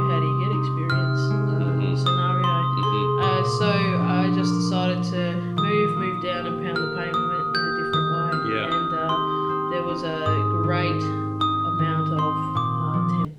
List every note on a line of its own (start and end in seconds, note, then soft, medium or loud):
0.00 0.90 C3 medium
0.00 0.96 G3 soft
0.00 1.67 C4 soft
0.00 0.71 F4 medium
0.00 1.36 G4 medium
0.00 0.48 D#6 medium
0.53 3.23 D#4 soft
0.90 3.26 C3 medium
0.90 2.09 F6 medium
1.30 3.26 G#3 medium
1.67 4.67 C4 soft
2.06 4.05 C5 medium
2.06 2.46 D#6 medium
2.44 2.82 C6 medium
2.83 5.11 G#4 soft
2.83 3.00 C6 medium
3.21 5.63 A#2 medium
3.21 5.15 D6 medium
3.61 5.63 F3 soft
4.00 5.62 D4 soft
4.39 6.51 A#4 medium
5.17 7.69 F4 medium
5.56 7.92 D#3 medium
5.56 6.79 D#6 medium
5.96 7.14 A#3 soft
6.35 7.53 G4 soft
6.75 8.87 A#4 medium
6.75 7.16 F6 medium
7.14 10.36 A#3 soft
7.14 7.55 D#6 medium
7.54 9.10 G4 soft
7.54 7.95 G6 medium
7.93 10.30 D#3 medium
7.93 8.33 D#6 medium
8.32 9.49 C4 soft
8.32 8.50 F6 medium
8.70 9.88 D#4 soft
8.70 8.89 D#6 medium
9.09 10.32 G4 soft
9.09 9.92 C6 medium
9.49 11.01 C4 soft
9.88 11.40 D#4 soft
10.26 12.60 G#2 medium
10.26 10.99 D#6 medium
10.63 11.77 D#3 soft
11.01 12.16 C4 soft
11.40 13.25 D#4 soft
11.40 12.13 D#6 medium
11.79 12.60 D#3 medium
12.17 13.25 C4 soft
12.17 12.57 C6 medium
12.55 13.25 A#2 medium
12.55 13.25 D6 medium
12.93 13.25 F3 soft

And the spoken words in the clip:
How do you get experience? Uh, Mhm. Scenario. hmm Uh, so I just decided to move, move down and pound the pavement in a different way. Yeah. And uh, there was a great amount of uh, temp